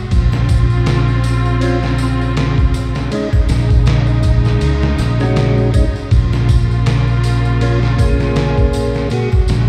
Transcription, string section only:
0.12 6.08 C#3 medium
0.12 3.09 C4 medium
0.12 3.09 F4 medium
3.11 6.08 G#3 medium
3.11 6.08 D#4 medium
6.12 9.09 C#3 medium
6.12 9.09 A#3 medium
6.12 9.09 F4 medium
9.11 9.69 A#2 medium
9.11 9.69 G#3 medium
9.11 9.69 F#4 medium

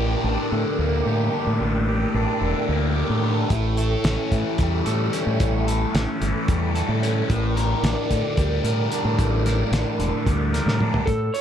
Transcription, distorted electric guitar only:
0.00 1.07 A2 medium
0.00 1.06 G4 medium
0.24 1.32 D4 medium
0.52 1.88 D3 medium
0.79 2.15 A#3 medium
1.07 1.88 G4 medium
1.33 2.14 D4 medium
1.60 2.96 A2 medium
1.88 2.95 G4 medium
2.15 3.22 D4 medium
2.41 3.50 D3 medium
2.69 3.51 A#3 medium
2.96 3.53 G4 medium
3.23 3.51 D4 medium
3.50 4.86 A2 medium
3.78 4.85 A4 medium
4.05 5.12 C#4 medium
4.32 5.67 E3 medium
4.59 5.97 G3 medium
4.86 5.66 A4 medium
5.13 5.93 C#4 medium
5.41 6.75 A2 medium
5.68 6.74 A4 medium
5.94 7.01 C#4 medium
6.21 7.29 E3 medium
6.47 7.32 G3 medium
6.75 7.29 A4 medium
7.02 7.29 C#4 medium
7.29 8.64 A2 medium
7.56 8.64 A#4 medium
7.84 8.92 D4 medium
8.10 9.45 D3 medium
8.38 9.72 G3 medium
8.65 9.45 A#4 medium
8.92 9.72 D4 medium
9.18 10.53 A2 medium
9.46 10.52 A#4 medium
9.73 10.80 D4 medium
10.00 11.07 D3 medium
10.26 11.07 G3 medium
10.53 11.07 A#4 medium
10.81 11.07 D4 medium

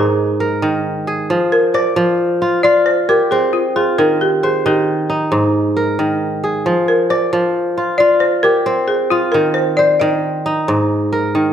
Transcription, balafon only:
0.00 1.03 G#4 medium
1.52 1.75 A#4 medium
1.75 2.66 C5 medium
2.63 2.86 D5 medium
2.86 3.07 C5 medium
3.09 3.32 A#4 medium
3.31 3.54 G#4 medium
3.53 3.76 F4 medium
3.76 3.96 G#4 medium
3.98 4.21 A#4 medium
4.21 4.44 G4 medium
4.43 4.66 G#4 medium
4.66 5.51 G4 medium
6.88 7.11 A#4 medium
7.10 7.96 C5 medium
7.98 8.08 D5 medium
8.20 8.44 C5 medium
8.43 8.90 A#4 medium
8.88 8.98 G#4 medium
9.10 9.21 F4 medium
9.32 9.53 A#4 medium
9.54 9.78 C5 medium
9.77 10.01 D5 medium
10.00 11.52 D#5 medium

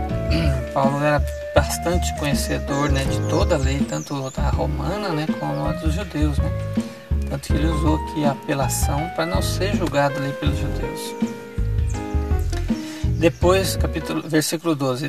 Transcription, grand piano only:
0.00 0.76 A3 medium
0.00 0.76 D4 medium
0.00 0.77 E4 medium
0.00 0.77 F#4 medium
0.00 0.77 C#5 medium
2.67 2.95 A#3 medium
2.67 2.96 D#4 medium
2.67 2.96 F#4 medium
2.67 2.96 G#4 medium
2.67 2.96 C5 medium
3.05 3.51 A#3 medium
3.05 3.51 D#4 medium
3.05 3.51 F#4 medium
3.05 3.51 G#4 medium
3.05 3.51 C5 medium
4.53 5.04 F3 medium
4.53 5.05 C4 soft
4.53 5.05 D#4 medium
4.91 5.12 G#4 medium
5.12 5.17 A#4 medium
5.28 5.50 C5 medium
5.49 5.65 C#5 medium
5.65 6.41 D#5 medium
6.39 7.53 C#5 medium
7.50 9.33 G#3 medium
7.50 9.34 A#3 medium
7.50 9.34 E4 medium
7.50 7.72 C5 medium
7.72 7.88 C6 loud
7.88 8.63 A#5 loud
8.62 8.83 G#5 medium
8.83 8.99 G5 medium
8.98 9.20 F#5 loud
9.19 9.36 E5 medium
9.35 9.68 G#3 soft
9.35 9.68 A#3 soft
9.35 9.69 E4 medium
9.35 9.89 D#5 loud
9.93 10.10 C#5 medium
10.10 10.86 C5 loud
10.46 11.92 G#3 medium
10.46 11.93 C4 soft
10.46 11.93 D#4 medium
10.83 11.97 A#4 loud
11.94 12.27 G#3 medium
11.94 12.27 C4 soft
11.94 12.28 D#4 medium
11.94 12.32 G#4 medium
12.31 12.36 F#4 medium
12.52 12.57 F4 medium
12.68 13.03 D#4 medium
13.42 14.17 A#3 medium
13.42 14.17 B3 medium
13.42 14.17 F#4 medium
13.42 13.48 D#5 medium
13.64 14.02 C#5 medium
14.01 14.17 B4 medium

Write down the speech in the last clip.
Paulo era bastante conhecedor né, de toda a lei, tanto a romana né, como a dos judeus. Né? Tanto que ele usou aqui a apelação para não ser julgado ali pelos judeus. Depois, capítulo, versículo 12.